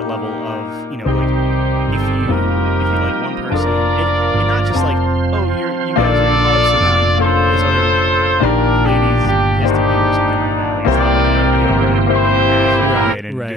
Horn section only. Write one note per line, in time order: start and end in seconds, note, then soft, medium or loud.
0.00 1.03 A#3 soft
0.00 1.03 D#4 soft
0.00 0.73 G4 medium
1.08 2.26 C4 medium
1.08 2.26 D#4 medium
1.08 1.85 G4 medium
1.90 2.30 A4 medium
2.31 3.37 D#4 medium
2.31 3.37 G4 medium
2.31 3.37 A#4 medium
3.54 5.13 F4 medium
3.54 5.12 A#4 medium
3.54 5.17 D5 medium
5.98 7.17 F4 medium
5.98 7.16 A4 medium
5.98 7.16 D5 loud
7.20 8.39 F4 medium
7.20 8.39 A4 medium
7.20 8.42 C5 loud
8.43 9.61 D4 medium
8.43 8.84 G4 medium
8.43 8.84 A#4 loud
8.85 9.25 G4 medium
9.27 9.63 G4 medium
9.68 10.85 D4 medium
9.68 10.85 D#4 medium
9.68 10.55 G4 medium
10.90 12.07 G4 medium
10.90 12.07 A#4 medium
10.90 11.67 D5 loud
12.13 13.16 E4 medium
12.13 13.16 G4 medium
12.13 12.89 C5 loud
12.94 13.16 A#4 medium